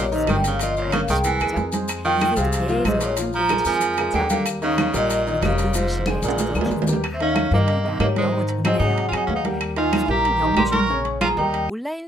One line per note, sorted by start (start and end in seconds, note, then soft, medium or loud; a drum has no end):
0.00 0.25 A#1 loud
0.12 0.28 C3 medium
0.12 0.25 D#3 medium
0.12 0.25 D#4 medium
0.12 0.26 D#5 medium
0.12 0.30 D#5 medium
0.12 high conga soft
0.12 maracas soft
0.27 1.03 G1 medium
0.27 0.36 D#3 medium
0.27 0.55 G3 medium
0.27 0.55 G4 medium
0.27 0.55 A#4 medium
0.27 0.37 G5 medium
0.27 high conga medium
0.27 high timbale medium
0.27 low timbale medium
0.27 claves medium
0.27 maracas soft
0.44 0.61 C#3 medium
0.44 0.62 F5 medium
0.44 high conga soft
0.44 high timbale medium
0.44 maracas medium
0.59 0.76 A#2 medium
0.59 0.87 F3 medium
0.59 0.87 F4 medium
0.59 0.76 D#5 medium
0.59 0.87 F5 medium
0.59 high conga soft
0.59 high timbale medium
0.59 maracas medium
0.77 0.92 A#2 medium
0.77 0.93 C#5 medium
0.77 high conga soft
0.77 maracas soft
0.92 1.00 C#3 medium
0.92 1.06 A#3 medium
0.92 1.06 A#4 medium
0.92 1.07 C#5 medium
0.92 1.01 F5 medium
0.92 high conga medium
0.92 high timbale loud
0.92 low timbale medium
0.92 claves medium
0.92 maracas soft
1.08 1.38 C2 medium
1.08 1.17 D#3 medium
1.08 1.35 G#3 medium
1.08 1.36 G#4 medium
1.08 1.36 A#4 medium
1.08 1.17 G5 medium
1.08 high conga soft
1.08 maracas medium
1.24 1.70 E3 medium
1.24 1.70 G#5 medium
1.24 high conga soft
1.24 high timbale medium
1.24 maracas medium
1.40 1.56 D#2 medium
1.40 1.68 G#3 medium
1.40 1.68 G#4 medium
1.40 1.68 A#4 medium
1.40 high conga soft
1.40 high timbale medium
1.40 claves medium
1.40 maracas soft
1.56 2.31 F2 medium
1.56 high conga soft
1.56 low timbale medium
1.56 maracas soft
1.72 2.00 G#3 medium
1.72 2.00 G#4 medium
1.72 2.00 C5 medium
1.72 high conga medium
1.72 high timbale medium
1.72 maracas medium
1.88 high conga soft
1.88 high timbale medium
1.88 claves medium
1.88 maracas medium
2.04 2.35 D#3 medium
2.04 2.32 F3 medium
2.04 2.32 F4 medium
2.04 2.32 F5 medium
2.04 2.35 G5 loud
2.04 high conga soft
2.04 maracas soft
2.21 high conga medium
2.21 high timbale medium
2.21 low timbale medium
2.21 claves medium
2.21 maracas soft
2.36 2.82 C2 medium
2.36 2.82 C3 medium
2.36 2.64 G#3 medium
2.36 2.64 G#4 medium
2.36 2.64 C5 medium
2.36 2.83 F5 medium
2.36 maracas medium
2.52 high conga soft
2.52 high timbale medium
2.52 maracas medium
2.68 2.82 F3 medium
2.68 2.83 F4 medium
2.68 2.83 F5 medium
2.68 high conga soft
2.68 maracas soft
2.84 3.60 A#1 medium
2.84 3.00 C3 medium
2.84 3.12 G#3 medium
2.84 3.12 G#4 medium
2.84 3.13 C5 medium
2.84 3.03 D#5 medium
2.84 high conga medium
2.84 high timbale medium
2.84 low timbale medium
2.84 claves medium
2.84 maracas soft
3.01 3.17 A#2 medium
3.01 3.17 C#5 medium
3.01 high timbale medium
3.01 maracas medium
3.17 3.44 F3 medium
3.17 3.45 F4 medium
3.17 3.45 F5 medium
3.17 high conga soft
3.17 high timbale medium
3.17 maracas medium
3.33 3.64 F3 medium
3.33 3.64 A#5 loud
3.33 high conga soft
3.33 maracas soft
3.49 3.63 G#3 medium
3.49 3.64 G#4 medium
3.49 3.64 A#4 medium
3.49 high conga medium
3.49 high timbale medium
3.49 low timbale medium
3.49 claves medium
3.49 maracas soft
3.65 4.10 F2 medium
3.65 4.11 F3 medium
3.65 3.92 G#3 medium
3.65 3.93 G#4 medium
3.65 3.93 A#4 medium
3.65 4.11 G#5 loud
3.65 high conga soft
3.65 maracas medium
3.81 high conga soft
3.81 high timbale medium
3.81 maracas medium
3.97 4.24 G#3 medium
3.97 4.25 G#4 medium
3.97 4.25 A#4 medium
3.97 high conga soft
3.97 high timbale medium
3.97 claves medium
3.97 maracas soft
4.13 4.89 D#2 medium
4.13 4.29 D3 medium
4.13 4.29 G5 medium
4.13 high conga soft
4.13 low timbale medium
4.13 maracas soft
4.30 4.45 D3 medium
4.30 4.57 G3 medium
4.30 4.57 G4 medium
4.30 4.57 A#4 medium
4.30 4.45 F5 loud
4.30 high conga medium
4.30 high timbale medium
4.30 maracas medium
4.46 high timbale medium
4.46 claves medium
4.46 maracas medium
4.62 4.93 C#3 medium
4.62 4.88 D#3 medium
4.62 4.89 D#4 medium
4.62 4.89 D#5 medium
4.62 4.96 F5 medium
4.62 high conga soft
4.62 maracas soft
4.78 high conga loud
4.78 high timbale medium
4.78 low timbale medium
4.78 claves medium
4.78 maracas soft
4.93 5.39 A#1 loud
4.93 5.40 A#2 medium
4.93 5.20 G3 medium
4.93 5.20 G4 medium
4.93 5.21 A#4 medium
4.93 5.45 D#5 medium
4.93 maracas medium
5.10 high conga soft
5.10 high timbale medium
5.10 maracas medium
5.26 5.40 D#3 medium
5.26 5.40 D#4 medium
5.26 5.40 D#5 medium
5.26 high conga soft
5.26 maracas soft
5.42 6.17 F1 medium
5.42 5.74 C#3 medium
5.42 5.69 G3 medium
5.42 5.69 G4 medium
5.42 5.69 A#4 medium
5.42 5.76 F5 medium
5.42 high conga medium
5.42 high timbale medium
5.42 low timbale medium
5.42 claves medium
5.42 maracas soft
5.58 high conga soft
5.58 high timbale medium
5.58 maracas medium
5.74 6.05 G#2 medium
5.74 6.02 F3 medium
5.74 6.02 F4 medium
5.74 6.05 C5 medium
5.74 6.02 F5 medium
5.74 high conga soft
5.74 high timbale medium
5.74 maracas medium
5.90 high conga soft
5.90 maracas soft
6.06 6.21 G#3 medium
6.06 6.21 G#4 medium
6.06 6.21 C5 medium
6.06 high conga medium
6.06 high timbale medium
6.06 claves medium
6.06 maracas soft
6.22 6.53 A#1 loud
6.22 6.84 A#2 medium
6.22 6.50 G#3 medium
6.22 6.50 G#4 medium
6.22 6.50 A#4 medium
6.22 6.84 D5 medium
6.22 high conga soft
6.22 maracas medium
6.29 high timbale medium
6.38 high conga soft
6.38 low timbale medium
6.38 maracas medium
6.55 6.70 D2 medium
6.55 6.82 G#3 medium
6.55 6.82 G#4 medium
6.55 6.82 A#4 medium
6.55 high conga medium
6.55 claves medium
6.55 maracas soft
6.61 low timbale loud
6.66 low conga medium
6.70 7.46 D#2 medium
6.70 low timbale medium
6.70 maracas soft
6.76 low conga medium
6.82 low timbale medium
6.87 7.01 G3 medium
6.87 7.02 G4 medium
6.87 7.01 A#4 medium
6.87 low conga medium
6.87 maracas medium
6.93 low timbale medium
7.03 high conga soft
7.03 high timbale medium
7.03 claves medium
7.13 7.19 C4 medium
7.13 7.20 E5 medium
7.19 7.47 D#3 medium
7.19 7.51 C#4 medium
7.19 7.47 D#4 medium
7.19 7.47 D#5 medium
7.19 7.54 F5 medium
7.19 high conga soft
7.19 high timbale medium
7.36 high conga medium
7.36 high timbale medium
7.36 low timbale medium
7.36 claves medium
7.51 7.96 G2 medium
7.51 7.79 G3 medium
7.51 7.98 A#3 medium
7.51 7.79 G4 medium
7.51 7.79 A#4 medium
7.51 8.03 D#5 medium
7.51 high conga soft
7.67 high conga soft
7.67 high timbale medium
7.84 7.97 D#3 medium
7.84 7.97 D#4 medium
7.84 7.98 D#5 medium
7.84 high conga soft
7.99 8.75 G#2 medium
7.99 8.26 G3 medium
7.99 8.07 A#3 medium
7.99 8.26 G4 medium
7.99 8.27 A#4 medium
7.99 8.09 C#5 medium
7.99 high conga medium
7.99 high timbale medium
7.99 low timbale medium
7.99 claves medium
8.16 8.47 G#3 medium
8.16 8.48 C5 medium
8.16 high conga medium
8.16 high timbale medium
8.32 8.58 D#3 medium
8.32 8.58 D#4 medium
8.32 8.59 D#5 medium
8.32 high conga soft
8.49 high conga soft
8.49 high timbale medium
8.65 8.78 F#3 medium
8.65 8.78 C4 medium
8.65 8.78 F#4 medium
8.65 8.78 G#4 medium
8.65 8.80 D#5 loud
8.65 high conga loud
8.65 high timbale loud
8.65 low timbale medium
8.65 claves medium
8.79 9.10 G#2 loud
8.79 9.07 F#3 medium
8.79 9.05 D#4 medium
8.79 9.07 F#4 medium
8.79 9.07 G#4 medium
8.79 9.06 F#5 loud
8.79 high conga soft
8.97 high conga soft
8.97 high timbale medium
9.08 9.27 F2 medium
9.08 9.16 F4 medium
9.08 9.18 G#5 medium
9.08 claves medium
9.13 9.39 F#3 medium
9.13 9.39 F#4 medium
9.13 9.39 G#4 medium
9.13 high conga soft
9.13 high timbale loud
9.17 9.25 D#4 medium
9.17 9.26 F#5 medium
9.27 10.03 D#2 medium
9.27 9.35 C#4 medium
9.27 9.36 F5 medium
9.27 high conga soft
9.27 low timbale medium
9.36 9.44 D#4 medium
9.36 9.45 F#5 medium
9.45 9.71 G3 medium
9.45 9.71 G4 medium
9.45 9.71 A#4 medium
9.45 high conga medium
9.45 high timbale medium
9.61 high conga soft
9.61 high timbale medium
9.61 claves medium
9.76 10.03 D#3 medium
9.76 10.03 D#4 medium
9.76 10.07 F4 medium
9.76 10.03 D#5 medium
9.76 10.07 G#5 medium
9.76 high conga soft
9.76 high timbale medium
9.93 high conga loud
9.93 high timbale medium
9.93 low timbale medium
9.93 claves medium
10.08 10.53 A#1 loud
10.08 10.35 G3 medium
10.08 10.35 G4 medium
10.08 10.54 G4 medium
10.08 10.36 A#4 medium
10.08 10.59 A#5 loud
10.08 high conga soft
10.25 high conga soft
10.25 high timbale medium
10.41 10.55 D#3 medium
10.41 10.55 D#4 medium
10.41 10.55 D#5 medium
10.41 high conga soft
10.56 11.31 A#1 medium
10.56 10.84 G3 medium
10.56 10.64 G4 medium
10.56 10.84 G4 medium
10.56 10.84 A#4 medium
10.56 10.65 C6 loud
10.56 high conga medium
10.56 high timbale medium
10.56 low timbale medium
10.56 claves medium
10.72 11.02 A#4 medium
10.72 11.04 C#6 loud
10.72 high conga medium
10.72 high timbale medium
10.89 11.16 C#3 medium
10.89 11.16 C#4 medium
10.89 11.16 C#5 medium
10.89 high conga soft
11.05 high conga soft
11.05 high timbale medium
11.21 11.35 F3 medium
11.21 11.28 F4 medium
11.21 11.35 F4 medium
11.21 11.35 G#4 medium
11.21 11.30 A#5 medium
11.21 high conga loud
11.21 high timbale medium
11.21 low timbale medium
11.21 claves medium
11.37 11.67 D#2 loud
11.37 11.64 G3 medium
11.37 11.70 D#4 medium
11.37 11.64 G4 medium
11.37 11.64 A#4 medium
11.37 11.70 G5 medium
11.37 high conga soft
11.53 high conga soft
11.53 high timbale medium